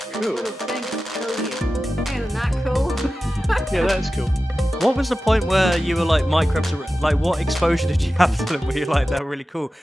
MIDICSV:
0, 0, Header, 1, 6, 480
1, 0, Start_track
1, 0, Tempo, 458015
1, 1686, Time_signature, 4, 2, 24, 8
1, 9628, End_track
2, 0, Start_track
2, 0, Title_t, "Violin section"
2, 0, Program_c, 0, 48
2, 0, Note_on_c, 0, 75, 82
2, 1687, Note_on_c, 0, 79, 85
2, 1700, Note_off_c, 0, 75, 0
2, 9358, Note_off_c, 0, 79, 0
2, 9370, Note_on_c, 0, 79, 85
2, 9628, Note_off_c, 0, 79, 0
2, 9628, End_track
3, 0, Start_track
3, 0, Title_t, "FM electric piano"
3, 0, Program_c, 1, 5
3, 394, Note_on_c, 1, 72, 89
3, 478, Note_off_c, 1, 72, 0
3, 875, Note_on_c, 1, 72, 96
3, 953, Note_off_c, 1, 72, 0
3, 1114, Note_on_c, 1, 72, 98
3, 1192, Note_off_c, 1, 72, 0
3, 1353, Note_on_c, 1, 72, 96
3, 1431, Note_off_c, 1, 72, 0
3, 1594, Note_on_c, 1, 72, 97
3, 1672, Note_off_c, 1, 72, 0
3, 1830, Note_on_c, 1, 72, 94
3, 1917, Note_off_c, 1, 72, 0
3, 2643, Note_on_c, 1, 72, 90
3, 2779, Note_off_c, 1, 72, 0
3, 2885, Note_on_c, 1, 70, 91
3, 3003, Note_off_c, 1, 70, 0
3, 3034, Note_on_c, 1, 70, 91
3, 3093, Note_off_c, 1, 70, 0
3, 3126, Note_on_c, 1, 70, 80
3, 3221, Note_off_c, 1, 70, 0
3, 3754, Note_on_c, 1, 75, 89
3, 3813, Note_off_c, 1, 75, 0
3, 3847, Note_on_c, 1, 75, 76
3, 3941, Note_off_c, 1, 75, 0
3, 4804, Note_on_c, 1, 72, 96
3, 4923, Note_off_c, 1, 72, 0
3, 4955, Note_on_c, 1, 70, 97
3, 5586, Note_off_c, 1, 70, 0
3, 5675, Note_on_c, 1, 72, 95
3, 5759, Note_off_c, 1, 72, 0
3, 6486, Note_on_c, 1, 72, 93
3, 6621, Note_off_c, 1, 72, 0
3, 6727, Note_on_c, 1, 69, 93
3, 6845, Note_off_c, 1, 69, 0
3, 7833, Note_on_c, 1, 75, 88
3, 7918, Note_off_c, 1, 75, 0
3, 8165, Note_on_c, 1, 72, 89
3, 8300, Note_off_c, 1, 72, 0
3, 8794, Note_on_c, 1, 69, 92
3, 8879, Note_off_c, 1, 69, 0
3, 9035, Note_on_c, 1, 67, 95
3, 9426, Note_off_c, 1, 67, 0
3, 9515, Note_on_c, 1, 72, 93
3, 9599, Note_off_c, 1, 72, 0
3, 9628, End_track
4, 0, Start_track
4, 0, Title_t, "Synth stab"
4, 0, Program_c, 2, 62
4, 153, Note_on_c, 2, 57, 92
4, 153, Note_on_c, 2, 63, 84
4, 153, Note_on_c, 2, 67, 81
4, 153, Note_on_c, 2, 74, 102
4, 208, Note_off_c, 2, 57, 0
4, 208, Note_off_c, 2, 63, 0
4, 208, Note_off_c, 2, 67, 0
4, 208, Note_off_c, 2, 74, 0
4, 633, Note_on_c, 2, 57, 96
4, 633, Note_on_c, 2, 63, 83
4, 633, Note_on_c, 2, 67, 86
4, 633, Note_on_c, 2, 74, 102
4, 688, Note_off_c, 2, 57, 0
4, 688, Note_off_c, 2, 63, 0
4, 688, Note_off_c, 2, 67, 0
4, 688, Note_off_c, 2, 74, 0
4, 727, Note_on_c, 2, 63, 86
4, 727, Note_on_c, 2, 74, 107
4, 728, Note_on_c, 2, 57, 95
4, 728, Note_on_c, 2, 67, 86
4, 814, Note_off_c, 2, 57, 0
4, 814, Note_off_c, 2, 63, 0
4, 814, Note_off_c, 2, 67, 0
4, 814, Note_off_c, 2, 74, 0
4, 968, Note_on_c, 2, 57, 97
4, 968, Note_on_c, 2, 63, 90
4, 968, Note_on_c, 2, 67, 87
4, 968, Note_on_c, 2, 74, 104
4, 1054, Note_off_c, 2, 57, 0
4, 1054, Note_off_c, 2, 63, 0
4, 1054, Note_off_c, 2, 67, 0
4, 1054, Note_off_c, 2, 74, 0
4, 1207, Note_on_c, 2, 63, 89
4, 1208, Note_on_c, 2, 57, 95
4, 1208, Note_on_c, 2, 67, 88
4, 1208, Note_on_c, 2, 74, 105
4, 1294, Note_off_c, 2, 57, 0
4, 1294, Note_off_c, 2, 63, 0
4, 1294, Note_off_c, 2, 67, 0
4, 1294, Note_off_c, 2, 74, 0
4, 1447, Note_on_c, 2, 57, 95
4, 1447, Note_on_c, 2, 63, 87
4, 1447, Note_on_c, 2, 67, 86
4, 1447, Note_on_c, 2, 74, 110
4, 1534, Note_off_c, 2, 57, 0
4, 1534, Note_off_c, 2, 63, 0
4, 1534, Note_off_c, 2, 67, 0
4, 1534, Note_off_c, 2, 74, 0
4, 1687, Note_on_c, 2, 65, 95
4, 1688, Note_on_c, 2, 58, 103
4, 1688, Note_on_c, 2, 63, 92
4, 1688, Note_on_c, 2, 74, 111
4, 2015, Note_off_c, 2, 65, 0
4, 2016, Note_off_c, 2, 58, 0
4, 2016, Note_off_c, 2, 63, 0
4, 2016, Note_off_c, 2, 74, 0
4, 2075, Note_on_c, 2, 58, 95
4, 2075, Note_on_c, 2, 63, 87
4, 2075, Note_on_c, 2, 65, 85
4, 2075, Note_on_c, 2, 74, 101
4, 2129, Note_off_c, 2, 58, 0
4, 2129, Note_off_c, 2, 63, 0
4, 2129, Note_off_c, 2, 65, 0
4, 2129, Note_off_c, 2, 74, 0
4, 3035, Note_on_c, 2, 58, 97
4, 3035, Note_on_c, 2, 63, 89
4, 3035, Note_on_c, 2, 65, 90
4, 3035, Note_on_c, 2, 74, 108
4, 3089, Note_off_c, 2, 58, 0
4, 3089, Note_off_c, 2, 63, 0
4, 3089, Note_off_c, 2, 65, 0
4, 3089, Note_off_c, 2, 74, 0
4, 3995, Note_on_c, 2, 58, 90
4, 3995, Note_on_c, 2, 63, 87
4, 3995, Note_on_c, 2, 74, 103
4, 3996, Note_on_c, 2, 65, 85
4, 4049, Note_off_c, 2, 58, 0
4, 4049, Note_off_c, 2, 63, 0
4, 4049, Note_off_c, 2, 74, 0
4, 4050, Note_off_c, 2, 65, 0
4, 4956, Note_on_c, 2, 58, 99
4, 4956, Note_on_c, 2, 63, 92
4, 4957, Note_on_c, 2, 65, 89
4, 4957, Note_on_c, 2, 74, 109
4, 5010, Note_off_c, 2, 58, 0
4, 5010, Note_off_c, 2, 63, 0
4, 5010, Note_off_c, 2, 65, 0
4, 5010, Note_off_c, 2, 74, 0
4, 5915, Note_on_c, 2, 57, 93
4, 5915, Note_on_c, 2, 63, 87
4, 5916, Note_on_c, 2, 67, 89
4, 5916, Note_on_c, 2, 74, 104
4, 5969, Note_off_c, 2, 57, 0
4, 5969, Note_off_c, 2, 63, 0
4, 5969, Note_off_c, 2, 74, 0
4, 5970, Note_off_c, 2, 67, 0
4, 6875, Note_on_c, 2, 57, 96
4, 6875, Note_on_c, 2, 63, 87
4, 6876, Note_on_c, 2, 67, 89
4, 6876, Note_on_c, 2, 74, 111
4, 6929, Note_off_c, 2, 57, 0
4, 6929, Note_off_c, 2, 63, 0
4, 6929, Note_off_c, 2, 67, 0
4, 6929, Note_off_c, 2, 74, 0
4, 7835, Note_on_c, 2, 57, 97
4, 7835, Note_on_c, 2, 63, 88
4, 7835, Note_on_c, 2, 67, 88
4, 7835, Note_on_c, 2, 74, 104
4, 7889, Note_off_c, 2, 57, 0
4, 7889, Note_off_c, 2, 63, 0
4, 7889, Note_off_c, 2, 67, 0
4, 7889, Note_off_c, 2, 74, 0
4, 8795, Note_on_c, 2, 57, 99
4, 8795, Note_on_c, 2, 74, 109
4, 8796, Note_on_c, 2, 63, 91
4, 8796, Note_on_c, 2, 67, 88
4, 8849, Note_off_c, 2, 57, 0
4, 8849, Note_off_c, 2, 63, 0
4, 8849, Note_off_c, 2, 74, 0
4, 8850, Note_off_c, 2, 67, 0
4, 9628, End_track
5, 0, Start_track
5, 0, Title_t, "Wobble bass"
5, 0, Program_c, 3, 39
5, 6, Note_on_c, 3, 36, 83
5, 456, Note_off_c, 3, 36, 0
5, 487, Note_on_c, 3, 41, 80
5, 604, Note_off_c, 3, 41, 0
5, 632, Note_on_c, 3, 41, 84
5, 936, Note_off_c, 3, 41, 0
5, 966, Note_on_c, 3, 39, 108
5, 1084, Note_off_c, 3, 39, 0
5, 1686, Note_on_c, 3, 36, 98
5, 1889, Note_off_c, 3, 36, 0
5, 1926, Note_on_c, 3, 31, 84
5, 2376, Note_off_c, 3, 31, 0
5, 2407, Note_on_c, 3, 36, 80
5, 2524, Note_off_c, 3, 36, 0
5, 2554, Note_on_c, 3, 36, 81
5, 3226, Note_off_c, 3, 36, 0
5, 3369, Note_on_c, 3, 31, 84
5, 3570, Note_off_c, 3, 31, 0
5, 3608, Note_on_c, 3, 36, 98
5, 3810, Note_off_c, 3, 36, 0
5, 3849, Note_on_c, 3, 31, 85
5, 4298, Note_off_c, 3, 31, 0
5, 4330, Note_on_c, 3, 36, 79
5, 4446, Note_off_c, 3, 36, 0
5, 4474, Note_on_c, 3, 36, 84
5, 4777, Note_off_c, 3, 36, 0
5, 4808, Note_on_c, 3, 34, 105
5, 4925, Note_off_c, 3, 34, 0
5, 5528, Note_on_c, 3, 41, 102
5, 5730, Note_off_c, 3, 41, 0
5, 5769, Note_on_c, 3, 36, 85
5, 6218, Note_off_c, 3, 36, 0
5, 6248, Note_on_c, 3, 41, 82
5, 6365, Note_off_c, 3, 41, 0
5, 6395, Note_on_c, 3, 41, 84
5, 7067, Note_off_c, 3, 41, 0
5, 7206, Note_on_c, 3, 36, 83
5, 7409, Note_off_c, 3, 36, 0
5, 7446, Note_on_c, 3, 41, 100
5, 7649, Note_off_c, 3, 41, 0
5, 7686, Note_on_c, 3, 36, 88
5, 8136, Note_off_c, 3, 36, 0
5, 8167, Note_on_c, 3, 41, 82
5, 8284, Note_off_c, 3, 41, 0
5, 8313, Note_on_c, 3, 41, 84
5, 8616, Note_off_c, 3, 41, 0
5, 8646, Note_on_c, 3, 45, 102
5, 8764, Note_off_c, 3, 45, 0
5, 8793, Note_on_c, 3, 45, 97
5, 8868, Note_off_c, 3, 45, 0
5, 9366, Note_on_c, 3, 36, 98
5, 9569, Note_off_c, 3, 36, 0
5, 9628, End_track
6, 0, Start_track
6, 0, Title_t, "Drums"
6, 6, Note_on_c, 9, 39, 98
6, 6, Note_on_c, 9, 46, 106
6, 111, Note_off_c, 9, 39, 0
6, 111, Note_off_c, 9, 46, 0
6, 152, Note_on_c, 9, 39, 85
6, 152, Note_on_c, 9, 42, 64
6, 245, Note_off_c, 9, 39, 0
6, 245, Note_on_c, 9, 39, 99
6, 257, Note_off_c, 9, 42, 0
6, 350, Note_off_c, 9, 39, 0
6, 393, Note_on_c, 9, 39, 84
6, 393, Note_on_c, 9, 42, 35
6, 485, Note_off_c, 9, 39, 0
6, 485, Note_on_c, 9, 39, 96
6, 485, Note_on_c, 9, 46, 87
6, 497, Note_off_c, 9, 42, 0
6, 590, Note_off_c, 9, 39, 0
6, 590, Note_off_c, 9, 46, 0
6, 632, Note_on_c, 9, 39, 88
6, 632, Note_on_c, 9, 42, 64
6, 725, Note_off_c, 9, 39, 0
6, 725, Note_on_c, 9, 39, 104
6, 737, Note_off_c, 9, 42, 0
6, 799, Note_off_c, 9, 39, 0
6, 799, Note_on_c, 9, 39, 95
6, 874, Note_off_c, 9, 39, 0
6, 874, Note_on_c, 9, 39, 96
6, 874, Note_on_c, 9, 42, 54
6, 919, Note_off_c, 9, 39, 0
6, 919, Note_on_c, 9, 39, 94
6, 965, Note_off_c, 9, 39, 0
6, 965, Note_on_c, 9, 39, 106
6, 965, Note_on_c, 9, 46, 101
6, 979, Note_off_c, 9, 42, 0
6, 1040, Note_off_c, 9, 39, 0
6, 1040, Note_on_c, 9, 39, 96
6, 1070, Note_off_c, 9, 46, 0
6, 1114, Note_off_c, 9, 39, 0
6, 1114, Note_on_c, 9, 39, 96
6, 1114, Note_on_c, 9, 42, 66
6, 1159, Note_off_c, 9, 39, 0
6, 1159, Note_on_c, 9, 39, 97
6, 1206, Note_off_c, 9, 39, 0
6, 1206, Note_on_c, 9, 39, 106
6, 1218, Note_off_c, 9, 42, 0
6, 1280, Note_off_c, 9, 39, 0
6, 1280, Note_on_c, 9, 39, 99
6, 1356, Note_off_c, 9, 39, 0
6, 1356, Note_on_c, 9, 39, 93
6, 1356, Note_on_c, 9, 42, 54
6, 1401, Note_off_c, 9, 39, 0
6, 1401, Note_on_c, 9, 39, 95
6, 1448, Note_off_c, 9, 39, 0
6, 1448, Note_on_c, 9, 39, 110
6, 1448, Note_on_c, 9, 46, 91
6, 1460, Note_off_c, 9, 42, 0
6, 1520, Note_off_c, 9, 39, 0
6, 1520, Note_on_c, 9, 39, 98
6, 1552, Note_off_c, 9, 46, 0
6, 1595, Note_off_c, 9, 39, 0
6, 1595, Note_on_c, 9, 39, 100
6, 1595, Note_on_c, 9, 42, 66
6, 1641, Note_off_c, 9, 39, 0
6, 1641, Note_on_c, 9, 39, 101
6, 1686, Note_on_c, 9, 36, 115
6, 1687, Note_off_c, 9, 42, 0
6, 1687, Note_on_c, 9, 42, 68
6, 1745, Note_off_c, 9, 39, 0
6, 1791, Note_off_c, 9, 36, 0
6, 1792, Note_off_c, 9, 42, 0
6, 1836, Note_on_c, 9, 42, 67
6, 1927, Note_on_c, 9, 37, 55
6, 1927, Note_on_c, 9, 46, 113
6, 1941, Note_off_c, 9, 42, 0
6, 2032, Note_off_c, 9, 37, 0
6, 2032, Note_off_c, 9, 46, 0
6, 2167, Note_on_c, 9, 39, 120
6, 2167, Note_on_c, 9, 42, 65
6, 2272, Note_off_c, 9, 39, 0
6, 2272, Note_off_c, 9, 42, 0
6, 2406, Note_on_c, 9, 46, 97
6, 2511, Note_off_c, 9, 46, 0
6, 2553, Note_on_c, 9, 36, 107
6, 2647, Note_on_c, 9, 42, 67
6, 2658, Note_off_c, 9, 36, 0
6, 2752, Note_off_c, 9, 42, 0
6, 2793, Note_on_c, 9, 37, 59
6, 2886, Note_off_c, 9, 37, 0
6, 2886, Note_on_c, 9, 36, 107
6, 2886, Note_on_c, 9, 37, 73
6, 2886, Note_on_c, 9, 46, 114
6, 2991, Note_off_c, 9, 36, 0
6, 2991, Note_off_c, 9, 37, 0
6, 2991, Note_off_c, 9, 46, 0
6, 3035, Note_on_c, 9, 42, 69
6, 3127, Note_off_c, 9, 42, 0
6, 3127, Note_on_c, 9, 39, 121
6, 3127, Note_on_c, 9, 42, 70
6, 3232, Note_off_c, 9, 39, 0
6, 3232, Note_off_c, 9, 42, 0
6, 3366, Note_on_c, 9, 46, 100
6, 3471, Note_off_c, 9, 46, 0
6, 3514, Note_on_c, 9, 42, 37
6, 3606, Note_off_c, 9, 42, 0
6, 3606, Note_on_c, 9, 42, 69
6, 3607, Note_on_c, 9, 36, 120
6, 3711, Note_off_c, 9, 42, 0
6, 3712, Note_off_c, 9, 36, 0
6, 3754, Note_on_c, 9, 42, 65
6, 3847, Note_on_c, 9, 37, 56
6, 3847, Note_on_c, 9, 46, 109
6, 3859, Note_off_c, 9, 42, 0
6, 3952, Note_off_c, 9, 37, 0
6, 3952, Note_off_c, 9, 46, 0
6, 4087, Note_on_c, 9, 39, 124
6, 4087, Note_on_c, 9, 42, 65
6, 4192, Note_off_c, 9, 39, 0
6, 4192, Note_off_c, 9, 42, 0
6, 4328, Note_on_c, 9, 46, 95
6, 4432, Note_off_c, 9, 46, 0
6, 4474, Note_on_c, 9, 36, 115
6, 4567, Note_on_c, 9, 42, 66
6, 4579, Note_off_c, 9, 36, 0
6, 4672, Note_off_c, 9, 42, 0
6, 4715, Note_on_c, 9, 37, 57
6, 4807, Note_on_c, 9, 36, 110
6, 4808, Note_off_c, 9, 37, 0
6, 4808, Note_on_c, 9, 37, 73
6, 4808, Note_on_c, 9, 46, 108
6, 4912, Note_off_c, 9, 36, 0
6, 4913, Note_off_c, 9, 37, 0
6, 4913, Note_off_c, 9, 46, 0
6, 4955, Note_on_c, 9, 42, 65
6, 5048, Note_off_c, 9, 42, 0
6, 5048, Note_on_c, 9, 39, 123
6, 5048, Note_on_c, 9, 42, 68
6, 5153, Note_off_c, 9, 39, 0
6, 5153, Note_off_c, 9, 42, 0
6, 5195, Note_on_c, 9, 36, 65
6, 5288, Note_on_c, 9, 46, 93
6, 5300, Note_off_c, 9, 36, 0
6, 5393, Note_off_c, 9, 46, 0
6, 5436, Note_on_c, 9, 42, 36
6, 5527, Note_off_c, 9, 42, 0
6, 5527, Note_on_c, 9, 42, 68
6, 5528, Note_on_c, 9, 36, 124
6, 5632, Note_off_c, 9, 36, 0
6, 5632, Note_off_c, 9, 42, 0
6, 5674, Note_on_c, 9, 42, 65
6, 5766, Note_on_c, 9, 37, 54
6, 5766, Note_on_c, 9, 46, 106
6, 5779, Note_off_c, 9, 42, 0
6, 5871, Note_off_c, 9, 37, 0
6, 5871, Note_off_c, 9, 46, 0
6, 6005, Note_on_c, 9, 39, 127
6, 6005, Note_on_c, 9, 42, 62
6, 6110, Note_off_c, 9, 39, 0
6, 6110, Note_off_c, 9, 42, 0
6, 6245, Note_on_c, 9, 46, 87
6, 6349, Note_off_c, 9, 46, 0
6, 6394, Note_on_c, 9, 36, 112
6, 6486, Note_on_c, 9, 42, 64
6, 6499, Note_off_c, 9, 36, 0
6, 6590, Note_off_c, 9, 42, 0
6, 6632, Note_on_c, 9, 37, 58
6, 6724, Note_off_c, 9, 37, 0
6, 6724, Note_on_c, 9, 37, 72
6, 6724, Note_on_c, 9, 46, 105
6, 6727, Note_on_c, 9, 36, 115
6, 6829, Note_off_c, 9, 37, 0
6, 6829, Note_off_c, 9, 46, 0
6, 6831, Note_off_c, 9, 36, 0
6, 6872, Note_on_c, 9, 42, 64
6, 6964, Note_off_c, 9, 42, 0
6, 6964, Note_on_c, 9, 39, 127
6, 6964, Note_on_c, 9, 42, 66
6, 7069, Note_off_c, 9, 39, 0
6, 7069, Note_off_c, 9, 42, 0
6, 7205, Note_on_c, 9, 46, 89
6, 7309, Note_off_c, 9, 46, 0
6, 7352, Note_on_c, 9, 42, 36
6, 7445, Note_off_c, 9, 42, 0
6, 7445, Note_on_c, 9, 42, 65
6, 7446, Note_on_c, 9, 36, 121
6, 7549, Note_off_c, 9, 42, 0
6, 7551, Note_off_c, 9, 36, 0
6, 7592, Note_on_c, 9, 42, 65
6, 7685, Note_on_c, 9, 37, 54
6, 7685, Note_on_c, 9, 46, 104
6, 7697, Note_off_c, 9, 42, 0
6, 7790, Note_off_c, 9, 37, 0
6, 7790, Note_off_c, 9, 46, 0
6, 7926, Note_on_c, 9, 39, 124
6, 7926, Note_on_c, 9, 42, 66
6, 8030, Note_off_c, 9, 39, 0
6, 8030, Note_off_c, 9, 42, 0
6, 8165, Note_on_c, 9, 46, 86
6, 8270, Note_off_c, 9, 46, 0
6, 8313, Note_on_c, 9, 36, 106
6, 8405, Note_on_c, 9, 42, 67
6, 8418, Note_off_c, 9, 36, 0
6, 8510, Note_off_c, 9, 42, 0
6, 8553, Note_on_c, 9, 37, 54
6, 8646, Note_off_c, 9, 37, 0
6, 8646, Note_on_c, 9, 36, 110
6, 8646, Note_on_c, 9, 37, 67
6, 8646, Note_on_c, 9, 46, 104
6, 8750, Note_off_c, 9, 36, 0
6, 8750, Note_off_c, 9, 37, 0
6, 8750, Note_off_c, 9, 46, 0
6, 8794, Note_on_c, 9, 42, 67
6, 8887, Note_off_c, 9, 42, 0
6, 8887, Note_on_c, 9, 39, 127
6, 8887, Note_on_c, 9, 42, 65
6, 8992, Note_off_c, 9, 39, 0
6, 8992, Note_off_c, 9, 42, 0
6, 9033, Note_on_c, 9, 36, 65
6, 9127, Note_on_c, 9, 46, 89
6, 9138, Note_off_c, 9, 36, 0
6, 9232, Note_off_c, 9, 46, 0
6, 9274, Note_on_c, 9, 42, 36
6, 9366, Note_on_c, 9, 36, 120
6, 9367, Note_off_c, 9, 42, 0
6, 9367, Note_on_c, 9, 42, 68
6, 9470, Note_off_c, 9, 36, 0
6, 9472, Note_off_c, 9, 42, 0
6, 9514, Note_on_c, 9, 42, 69
6, 9619, Note_off_c, 9, 42, 0
6, 9628, End_track
0, 0, End_of_file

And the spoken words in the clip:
this little thing can kill you. Isn't that cool? Yeah, that's cool. What was the point where you were like microbes are like what exposure did you have to them? Were you like they're really cool?